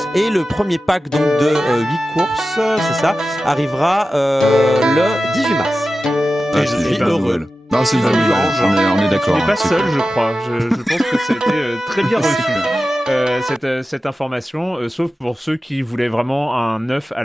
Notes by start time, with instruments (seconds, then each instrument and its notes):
Already playing: guzheng D3 E3 E4 F#4, pipa B3, erhu B4
0.50 pipa B3
1.12 guzheng D3, pipa D4, erhu D5
1.55 pipa A4, erhu A5
2.19 pipa A4
2.38 pipa F#4, erhu F#5
2.77 guzheng E3, pipa E4, erhu E5
2.98 pipa D4, erhu D5
3.19 pipa E4, erhu E5
3.38 pipa D4, erhu D5
4.40 guzheng A2, pipa A3
4.47 erhu A4
4.76 pipa F#4
4.82 pipa E4, erhu E5
5.44 pipa E4
5.65 pipa D4, erhu D5
5.86 erhu E5
6.04 guzheng D3, pipa D4, erhu D5
7.71 pipa A3, erhu A4
8.07 pipa F#4
8.13 pipa E4, erhu E5
8.77 pipa E4
8.96 pipa D4, erhu D5
9.36 pipa B3, erhu B4
9.53 erhu B4
9.57 pipa A3, erhu A4
9.78 pipa B3, erhu B4
9.93 pipa B3
9.99 pipa A3, erhu A4
11.01 pipa B3, erhu B4
11.41 pipa B3, erhu B4
12.23 pipa E4, erhu E5
12.48 pipa D4
12.64 pipa D4, erhu D5
13.06 pipa D4, erhu D5
13.27 pipa B3, erhu B4
13.48 pipa A3, erhu A4